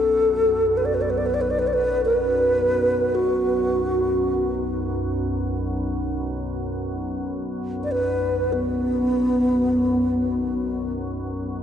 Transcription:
Already playing: synth drone B1 F#2, bass flute A4
0.77 bass flute B4
0.85 bass flute D5
0.94 bass flute B4
1.01 bass flute D5
1.10 bass flute B4
1.18 bass flute D5
1.26 bass flute B4
1.34 bass flute D5
1.41 bass flute B4
1.51 bass flute D5
1.59 bass flute B4
1.67 bass flute D5
1.73 bass flute B4
2.05 bass flute B4
3.15 bass flute F#4
7.84 bass flute D5
7.92 bass flute B4
8.53 bass flute B3

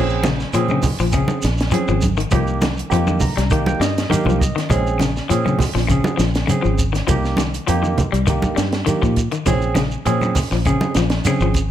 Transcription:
Already playing: fingered electric bass A#1, clean electric guitar F3, tine electric piano C4 C#4 G#4
0.09 shekere
0.23 clean electric guitar C#3, snare, closed hi-hat, high conga, shekere
0.40 snare, shekere
0.53 fingered electric bass A#2, clean electric guitar F3, tine electric piano C4 C#4 G#4, closed hi-hat, high conga, shekere
0.69 clean electric guitar C#3, high conga, shekere
0.83 kick, open hi-hat, low conga, shekere
1.00 fingered electric bass A#1, clean electric guitar F3, shekere
1.12 clean electric guitar C#3, tine electric piano C4 C#4 G#4, kick, closed hi-hat, high conga, shekere
1.28 high conga, shekere
1.42 fingered electric bass A#1, snare, closed hi-hat, shekere
1.58 snare, closed hi-hat, shekere
1.71 clean electric guitar F3, tine electric piano C4 C#4 G#4, closed hi-hat, high conga, shekere
1.88 fingered electric bass G#1, clean electric guitar F3, shekere
2.01 kick, closed hi-hat, high conga, shekere
2.17 clean electric guitar D#3, closed hi-hat, shekere
2.31 fingered electric bass C2, clean electric guitar F3, tine electric piano A#3 D#4 G4, kick, closed hi-hat, high conga, low conga, shekere
2.47 shekere
2.61 clean electric guitar D#3, snare, closed hi-hat, high conga, shekere
2.77 closed hi-hat, shekere
2.90 fingered electric bass F2, clean electric guitar F3, tine electric piano A#3 D#4 G4, closed hi-hat, high conga, shekere
3.07 clean electric guitar D#3, high conga, shekere
3.20 tine electric piano A#5, kick, open hi-hat, low conga, shekere
3.37 fingered electric bass C2, clean electric guitar G3, snare, closed hi-hat, shekere
3.50 clean electric guitar D#3, tine electric piano A#3 D#4 G4 G5, kick, closed hi-hat, shekere
3.66 tine electric piano G5, high conga, shekere
3.80 fingered electric bass G2, clean electric guitar G3, tine electric piano D#5, snare, closed hi-hat, shekere
3.98 snare, closed hi-hat, shekere
4.09 clean electric guitar D#3, tine electric piano A#3 D#4 G4 F5, closed hi-hat, high conga, shekere
4.25 fingered electric bass C2, clean electric guitar F3, high conga
4.30 shekere
4.40 tine electric piano D#5, kick, closed hi-hat, shekere
4.56 clean electric guitar D#3, snare, closed hi-hat, shekere
4.70 fingered electric bass A#1, clean electric guitar G#3, tine electric piano C4 C#4 G#4, kick, closed hi-hat, high conga, low conga, shekere
4.87 shekere
4.99 clean electric guitar C#3, snare, closed hi-hat, high conga, shekere
5.17 snare, shekere
5.29 fingered electric bass A#2, clean electric guitar F3, tine electric piano C4 C#4 G#4, closed hi-hat, high conga, shekere
5.46 clean electric guitar C#3, high conga, shekere
5.59 kick, snare, open hi-hat, low conga, shekere
5.75 fingered electric bass A#1, clean electric guitar F3, snare, shekere
5.88 clean electric guitar C#3, tine electric piano C4 C#4 G#4, kick, closed hi-hat, shekere
6.04 high conga, shekere
6.17 fingered electric bass A#1, clean electric guitar F3, snare, closed hi-hat, shekere
6.34 snare, closed hi-hat, shekere
6.47 clean electric guitar C#3, tine electric piano C4 C#4 G#4, closed hi-hat, high conga, shekere
6.62 fingered electric bass G#1, clean electric guitar F3, shekere
6.78 kick, closed hi-hat, shekere
6.93 clean electric guitar D#3, snare, closed hi-hat, shekere
7.07 fingered electric bass C2, clean electric guitar F3, tine electric piano A#3 D#4 G4, kick, closed hi-hat, high conga, low conga, shekere
7.25 snare, shekere
7.37 clean electric guitar D#3, snare, closed hi-hat, high conga, shekere
7.54 closed hi-hat, shekere
7.67 fingered electric bass F2, clean electric guitar F3, tine electric piano A#3 D#4 G4, closed hi-hat, high conga, shekere
7.83 clean electric guitar D#3, high conga, shekere
7.98 kick, closed hi-hat, low conga, shekere
8.12 fingered electric bass C2, clean electric guitar G3, closed hi-hat, shekere
8.27 clean electric guitar D#3, tine electric piano A#3 D#4 G4, kick, closed hi-hat, high conga, shekere
8.42 kick, high conga, shekere
8.56 fingered electric bass G2, clean electric guitar G3, snare, closed hi-hat, shekere
8.72 snare, closed hi-hat, shekere
8.86 clean electric guitar D#3, tine electric piano A#3 D#4 G4, closed hi-hat, high conga, shekere
9.02 fingered electric bass A#2, clean electric guitar F3, kick, shekere
9.16 kick, closed hi-hat, shekere
9.32 clean electric guitar D#3, closed hi-hat, shekere
9.46 fingered electric bass A#1, clean electric guitar F3, tine electric piano C4 C#4 G#4, kick, snare, closed hi-hat, high conga, low conga, shekere
9.62 shekere
9.75 clean electric guitar C#3, snare, closed hi-hat, high conga, shekere
9.92 shekere
10.05 fingered electric bass A#2, clean electric guitar F3, tine electric piano C4 C#4 G#4, closed hi-hat, high conga, shekere
10.21 muted clean electric guitar stroke, high conga, shekere
10.35 kick, snare, open hi-hat, low conga, shekere
10.51 fingered electric bass A#1, clean electric guitar F3, snare, shekere
10.65 clean electric guitar C#3, tine electric piano C4 C#4 G#4, kick, closed hi-hat, high conga, shekere
10.81 high conga, shekere
10.94 fingered electric bass A#1, clean electric guitar F3, snare, closed hi-hat, shekere
11.10 snare, closed hi-hat, shekere
11.25 clean electric guitar C#3, tine electric piano C4 C#4 G#4, snare, closed hi-hat, high conga, shekere
11.40 fingered electric bass G#1, clean electric guitar F3, shekere
11.54 kick, closed hi-hat, shekere

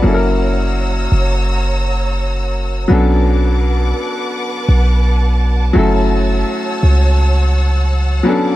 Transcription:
Already playing: grand piano F#4 D5, string section F#5
0.02 808-style bass F#1, grand piano F#3 A#3 C#4 E4, string section C#5 A#5 E6
0.08 grand piano A4
0.14 grand piano A#4
1.12 808-style bass F#1
2.88 808-style bass B1, grand piano F#3 B3 C#4 D4, string section B4 F#5 A5 D6
2.93 grand piano A4
4.69 808-style bass B1
5.73 808-style bass F#1, grand piano F#3 A3 C#4, string section C#5 F#5 E6
5.77 grand piano E4 A4
6.83 808-style bass C#2
8.23 grand piano F#3 B3 C#4, string section B4 D6
8.27 grand piano D4 A4

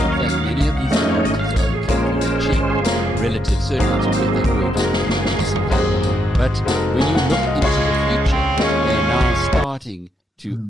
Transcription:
Already playing: fingered electric bass D#2, grand piano D#3 A#3 C#4 D#4 F#4, tonewheel organ F#3 C#4 D#5 F5
0.00 grand piano A#4
0.12 tonewheel organ C#5
0.29 tonewheel organ F5, closed hi-hat, tambourine
0.44 tonewheel organ F#5
0.57 fingered electric bass C#2, tonewheel organ E5 F5
0.61 kick, closed hi-hat
0.77 tonewheel organ F#5
0.91 fingered electric bass F2, tonewheel organ A3 C#4 D#4 D#5, grand piano A3 C#4 D#4 F4 G#4, snare, closed hi-hat, tambourine
1.10 tonewheel organ C#5
1.24 fingered electric bass G#1, tonewheel organ D#5, closed hi-hat
1.39 tonewheel organ F5
1.56 fingered electric bass A1, tonewheel organ C#5, kick, closed hi-hat, tambourine
1.73 tonewheel organ G#4
1.88 fingered electric bass A#1, grand piano A#2 G#3 A#3 C#4 F4 G#4, tonewheel organ G#3 C#4 A#4 C5, kick, closed hi-hat, tambourine
2.05 tonewheel organ C#5
2.21 tonewheel organ A#4, closed hi-hat, tambourine
2.40 tonewheel organ G#4
2.52 fingered electric bass G#1, tonewheel organ A#4, kick, closed hi-hat
2.70 tonewheel organ G#4
2.82 fingered electric bass F1, grand piano G#3 A#3 C4 F4 A#4, closed hi-hat, tambourine
2.86 snare
2.91 grand piano C#4
3.15 fingered electric bass F#1, closed hi-hat
3.48 fingered electric bass G1, kick, closed hi-hat, tambourine
3.78 fingered electric bass G#1, grand piano G#2 G#3 C4 D#4 F#4 G#4, tonewheel organ F#3 A#3 C4 F5, kick, closed hi-hat, tambourine
3.99 tonewheel organ D#5
4.12 tonewheel organ C5, closed hi-hat, tambourine
4.29 tonewheel organ G#4
4.44 fingered electric bass F#1, tonewheel organ A#4, kick, closed hi-hat
4.62 tonewheel organ C5
4.75 fingered electric bass F1, grand piano G#3 C4 D#4 F#4 G#4, snare, tambourine
4.80 tonewheel organ F#4
4.84 grand piano A#4
4.93 tonewheel organ G#4, snare
5.07 fingered electric bass F#1, snare
5.25 snare
5.39 fingered electric bass G1, floor tom, tambourine
5.55 floor tom
5.70 fingered electric bass G#1, grand piano G#2 G#3 C4 D#4 F#4 G4, tonewheel organ F#3 A#3 C4, kick, crash, tambourine
5.80 grand piano G#4
6.03 ride, tambourine
6.35 kick, ride
6.65 fingered electric bass F1, grand piano G#3 C4 D#4 F#4 A4, snare, tambourine
6.75 grand piano A#4
6.99 grand piano G#5, snare
7.15 grand piano F#5, snare
7.30 fingered electric bass C2, grand piano F5, snare, tambourine
7.47 grand piano D#5
7.62 fingered electric bass C#2, grand piano C#3 G#3 C#4 F4 G#4 C#5, horn section C#3 F3 G#3, tonewheel organ G#4 F5 C#6, kick, crash
7.94 ride
8.26 horn section C4, kick, ride
8.57 fingered electric bass D#2, horn section F3 G#3, grand piano G#3 C#4 F4 G#4 D#5, snare, ride
8.62 horn section C#4
8.90 ride
9.21 fingered electric bass F1, kick, ride
9.52 fingered electric bass F#1, horn section F#3 A3, grand piano A3 C#4 F#4 A4 C#5, tonewheel organ A4 F#5, kick, ride
9.57 horn section C#4

